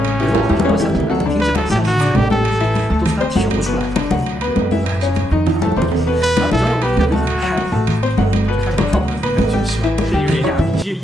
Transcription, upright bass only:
\new Staff \with { instrumentName = "Upright bass" } { \clef bass \time 4/4 \key d \major \tempo 4 = 199 a,,4. e,4. d,4~ | d,4. a,,4. a,,4~ | a,,4. d,4. g,,4~ | g,,4. d,4. fis,4~ |
fis,4. f,4. e,4~ | e,4. b,,4. d,4~ | d,4. a,,4. g,,4~ | g,,4. d,4. a,,4~ |
a,,4. e,4. g,4 | }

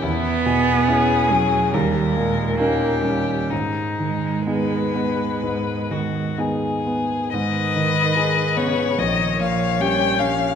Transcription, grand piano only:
\new Staff \with { instrumentName = "Grand piano" } { \time 4/4 \key gis \minor \tempo 4 = 70 e,8 b,8 <cis' e' gis'>8 cis'8 dis,8 ais,8 <cis' dis' ais'>8 cis'8 | gis,8 dis8 <b dis' gis'>8 b8 gis,8 dis8 <b dis' gis'>8 b8 | gis,8 dis8 <dis' gis'>8 b8 bes,,8 bes,8 <des' g'>8 des'8 | }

